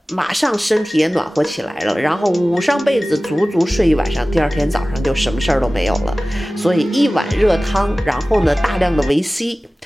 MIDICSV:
0, 0, Header, 1, 8, 480
1, 0, Start_track
1, 0, Key_signature, -4, "minor"
1, 0, Tempo, 451128
1, 95, Time_signature, 4, 2, 24, 8
1, 9681, End_track
2, 0, Start_track
2, 0, Title_t, "Synth pluck"
2, 0, Program_c, 0, 84
2, 8875, Note_on_c, 0, 80, 86
2, 9088, Note_off_c, 0, 80, 0
2, 9120, Note_on_c, 0, 77, 85
2, 9681, Note_off_c, 0, 77, 0
2, 9681, End_track
3, 0, Start_track
3, 0, Title_t, "Synth texture"
3, 0, Program_c, 1, 99
3, 92, Note_on_c, 1, 70, 78
3, 6813, Note_off_c, 1, 70, 0
3, 9681, End_track
4, 0, Start_track
4, 0, Title_t, "Ambient pad"
4, 0, Program_c, 2, 92
4, 86, Note_on_c, 2, 56, 90
4, 509, Note_on_c, 2, 65, 90
4, 1014, Note_on_c, 2, 67, 87
4, 5256, Note_on_c, 2, 68, 93
4, 5383, Note_off_c, 2, 67, 0
4, 7773, Note_off_c, 2, 68, 0
4, 8205, Note_on_c, 2, 67, 73
4, 9681, Note_off_c, 2, 56, 0
4, 9681, Note_off_c, 2, 65, 0
4, 9681, Note_off_c, 2, 67, 0
4, 9681, End_track
5, 0, Start_track
5, 0, Title_t, "Clean electric guitar"
5, 0, Program_c, 3, 27
5, 7736, Note_on_c, 3, 56, 69
5, 7779, Note_on_c, 3, 65, 64
5, 7821, Note_on_c, 3, 67, 76
5, 8932, Note_off_c, 3, 56, 0
5, 8954, Note_off_c, 3, 65, 0
5, 8954, Note_on_c, 3, 56, 79
5, 8973, Note_on_c, 3, 65, 71
5, 8975, Note_off_c, 3, 67, 0
5, 8996, Note_on_c, 3, 67, 85
5, 9178, Note_off_c, 3, 56, 0
5, 9191, Note_off_c, 3, 65, 0
5, 9191, Note_on_c, 3, 56, 74
5, 9202, Note_off_c, 3, 67, 0
5, 9211, Note_on_c, 3, 65, 65
5, 9233, Note_on_c, 3, 67, 82
5, 9640, Note_off_c, 3, 56, 0
5, 9670, Note_off_c, 3, 65, 0
5, 9681, Note_off_c, 3, 67, 0
5, 9681, End_track
6, 0, Start_track
6, 0, Title_t, "Sub bass"
6, 0, Program_c, 4, 38
6, 3929, Note_on_c, 4, 29, 87
6, 6812, Note_off_c, 4, 29, 0
6, 7773, Note_on_c, 4, 29, 88
6, 9681, Note_off_c, 4, 29, 0
6, 9681, End_track
7, 0, Start_track
7, 0, Title_t, "Riser"
7, 0, Program_c, 5, 103
7, 3934, Note_on_c, 5, 60, 72
7, 7774, Note_off_c, 5, 60, 0
7, 9681, End_track
8, 0, Start_track
8, 0, Title_t, "Drums"
8, 94, Note_on_c, 9, 42, 53
8, 201, Note_off_c, 9, 42, 0
8, 480, Note_on_c, 9, 42, 49
8, 573, Note_off_c, 9, 42, 0
8, 573, Note_on_c, 9, 42, 49
8, 679, Note_off_c, 9, 42, 0
8, 816, Note_on_c, 9, 37, 87
8, 816, Note_on_c, 9, 75, 61
8, 922, Note_off_c, 9, 37, 0
8, 922, Note_off_c, 9, 75, 0
8, 961, Note_on_c, 9, 42, 28
8, 961, Note_on_c, 9, 75, 57
8, 1054, Note_off_c, 9, 42, 0
8, 1054, Note_on_c, 9, 42, 50
8, 1068, Note_off_c, 9, 75, 0
8, 1161, Note_off_c, 9, 42, 0
8, 1203, Note_on_c, 9, 75, 33
8, 1309, Note_off_c, 9, 75, 0
8, 1442, Note_on_c, 9, 42, 29
8, 1536, Note_off_c, 9, 42, 0
8, 1536, Note_on_c, 9, 37, 96
8, 1536, Note_on_c, 9, 42, 52
8, 1643, Note_off_c, 9, 37, 0
8, 1643, Note_off_c, 9, 42, 0
8, 1921, Note_on_c, 9, 42, 50
8, 1921, Note_on_c, 9, 75, 60
8, 2016, Note_off_c, 9, 42, 0
8, 2016, Note_on_c, 9, 42, 54
8, 2028, Note_off_c, 9, 75, 0
8, 2122, Note_off_c, 9, 42, 0
8, 2401, Note_on_c, 9, 42, 52
8, 2494, Note_off_c, 9, 42, 0
8, 2494, Note_on_c, 9, 42, 50
8, 2600, Note_off_c, 9, 42, 0
8, 2733, Note_on_c, 9, 75, 60
8, 2839, Note_off_c, 9, 75, 0
8, 2876, Note_on_c, 9, 42, 29
8, 2972, Note_off_c, 9, 42, 0
8, 2972, Note_on_c, 9, 42, 52
8, 3078, Note_off_c, 9, 42, 0
8, 3211, Note_on_c, 9, 75, 63
8, 3317, Note_off_c, 9, 75, 0
8, 3356, Note_on_c, 9, 42, 30
8, 3450, Note_off_c, 9, 42, 0
8, 3450, Note_on_c, 9, 37, 99
8, 3450, Note_on_c, 9, 42, 53
8, 3556, Note_off_c, 9, 37, 0
8, 3556, Note_off_c, 9, 42, 0
8, 3597, Note_on_c, 9, 75, 48
8, 3703, Note_off_c, 9, 75, 0
8, 3836, Note_on_c, 9, 42, 51
8, 3931, Note_off_c, 9, 42, 0
8, 3931, Note_on_c, 9, 42, 53
8, 4037, Note_off_c, 9, 42, 0
8, 4315, Note_on_c, 9, 42, 50
8, 4414, Note_off_c, 9, 42, 0
8, 4414, Note_on_c, 9, 42, 52
8, 4520, Note_off_c, 9, 42, 0
8, 4652, Note_on_c, 9, 37, 98
8, 4652, Note_on_c, 9, 75, 59
8, 4759, Note_off_c, 9, 37, 0
8, 4759, Note_off_c, 9, 75, 0
8, 4798, Note_on_c, 9, 42, 29
8, 4798, Note_on_c, 9, 75, 52
8, 4892, Note_off_c, 9, 42, 0
8, 4892, Note_on_c, 9, 42, 53
8, 4905, Note_off_c, 9, 75, 0
8, 4999, Note_off_c, 9, 42, 0
8, 5037, Note_on_c, 9, 75, 30
8, 5143, Note_off_c, 9, 75, 0
8, 5277, Note_on_c, 9, 42, 29
8, 5371, Note_off_c, 9, 42, 0
8, 5371, Note_on_c, 9, 37, 98
8, 5371, Note_on_c, 9, 42, 50
8, 5477, Note_off_c, 9, 37, 0
8, 5477, Note_off_c, 9, 42, 0
8, 5758, Note_on_c, 9, 42, 52
8, 5758, Note_on_c, 9, 75, 58
8, 5852, Note_off_c, 9, 42, 0
8, 5852, Note_on_c, 9, 42, 53
8, 5864, Note_off_c, 9, 75, 0
8, 5959, Note_off_c, 9, 42, 0
8, 6237, Note_on_c, 9, 42, 47
8, 6332, Note_off_c, 9, 42, 0
8, 6332, Note_on_c, 9, 42, 49
8, 6438, Note_off_c, 9, 42, 0
8, 6575, Note_on_c, 9, 37, 98
8, 6575, Note_on_c, 9, 75, 56
8, 6681, Note_off_c, 9, 37, 0
8, 6681, Note_off_c, 9, 75, 0
8, 6719, Note_on_c, 9, 42, 27
8, 6826, Note_off_c, 9, 42, 0
8, 7773, Note_on_c, 9, 42, 56
8, 7775, Note_on_c, 9, 36, 109
8, 7880, Note_off_c, 9, 42, 0
8, 7881, Note_off_c, 9, 36, 0
8, 8159, Note_on_c, 9, 42, 51
8, 8255, Note_off_c, 9, 42, 0
8, 8255, Note_on_c, 9, 42, 53
8, 8361, Note_off_c, 9, 42, 0
8, 8492, Note_on_c, 9, 37, 93
8, 8492, Note_on_c, 9, 75, 65
8, 8496, Note_on_c, 9, 36, 101
8, 8598, Note_off_c, 9, 37, 0
8, 8598, Note_off_c, 9, 75, 0
8, 8602, Note_off_c, 9, 36, 0
8, 8636, Note_on_c, 9, 42, 30
8, 8636, Note_on_c, 9, 75, 59
8, 8732, Note_off_c, 9, 42, 0
8, 8732, Note_on_c, 9, 42, 53
8, 8742, Note_off_c, 9, 75, 0
8, 8838, Note_off_c, 9, 42, 0
8, 8876, Note_on_c, 9, 75, 34
8, 8976, Note_on_c, 9, 36, 101
8, 8983, Note_off_c, 9, 75, 0
8, 9082, Note_off_c, 9, 36, 0
8, 9118, Note_on_c, 9, 42, 29
8, 9212, Note_off_c, 9, 42, 0
8, 9212, Note_on_c, 9, 37, 97
8, 9212, Note_on_c, 9, 42, 54
8, 9319, Note_off_c, 9, 37, 0
8, 9319, Note_off_c, 9, 42, 0
8, 9599, Note_on_c, 9, 42, 54
8, 9599, Note_on_c, 9, 75, 65
8, 9681, Note_off_c, 9, 42, 0
8, 9681, Note_off_c, 9, 75, 0
8, 9681, End_track
0, 0, End_of_file